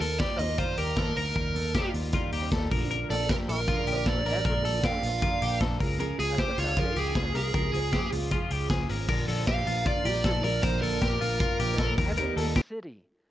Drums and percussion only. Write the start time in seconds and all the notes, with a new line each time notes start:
0.01 open hi-hat
0.20 kick, snare, closed hi-hat
0.39 open hi-hat
0.58 kick, closed hi-hat
0.77 open hi-hat
0.97 kick, snare, closed hi-hat
1.16 open hi-hat
1.36 kick, closed hi-hat
1.56 open hi-hat
1.74 kick, snare, closed hi-hat
1.94 open hi-hat
2.13 kick, closed hi-hat
2.32 open hi-hat
2.52 kick, snare, closed hi-hat
2.71 kick, open hi-hat
2.91 closed hi-hat
3.11 open hi-hat
3.29 kick, snare, closed hi-hat
3.49 open hi-hat
3.68 kick, closed hi-hat
3.87 open hi-hat
4.06 kick, snare, closed hi-hat
4.26 open hi-hat
4.45 kick, closed hi-hat
4.65 open hi-hat
4.83 kick, snare, closed hi-hat
5.03 open hi-hat
5.22 kick, closed hi-hat
5.42 open hi-hat
5.61 kick, snare
5.80 kick, open hi-hat
6.00 closed hi-hat
6.20 open hi-hat
6.38 kick, snare, closed hi-hat
6.58 open hi-hat
6.77 kick, closed hi-hat
6.96 open hi-hat
7.15 kick, snare, closed hi-hat
7.35 open hi-hat
7.54 kick, closed hi-hat
7.74 open hi-hat
7.93 kick, snare, closed hi-hat
8.12 open hi-hat
8.31 kick, closed hi-hat
8.50 open hi-hat
8.70 kick, snare, closed hi-hat
8.89 open hi-hat
9.08 kick, crash
9.29 open hi-hat
9.47 kick, snare, closed hi-hat
9.67 open hi-hat
9.86 kick, closed hi-hat
10.05 open hi-hat
10.24 kick, snare, closed hi-hat
10.44 open hi-hat
10.63 kick, closed hi-hat
10.83 open hi-hat
11.02 kick, snare, closed hi-hat
11.21 open hi-hat
11.40 kick, closed hi-hat
11.59 open hi-hat
11.78 kick, snare, closed hi-hat
11.98 kick, open hi-hat
12.17 closed hi-hat
12.37 open hi-hat
12.56 kick, snare, closed hi-hat